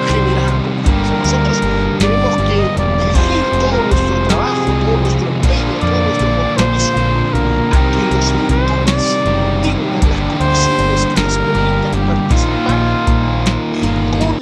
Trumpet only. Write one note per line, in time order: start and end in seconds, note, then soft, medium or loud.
0.00 0.58 C5 loud
0.87 1.97 A#4 medium
2.03 2.60 D5 loud
2.59 2.77 D#5 medium
2.78 3.17 D5 medium
3.16 3.71 C5 loud
3.72 3.93 A#4 medium
3.92 4.32 C5 medium
4.30 5.16 G#4 medium
5.82 6.58 D5 loud
6.57 7.35 C5 loud
7.33 8.49 A#4 medium
8.51 8.86 C5 medium
8.86 9.69 D5 medium
10.41 11.18 C5 loud
11.16 11.93 A#4 loud
11.95 12.29 G4 medium
12.33 13.80 F4 medium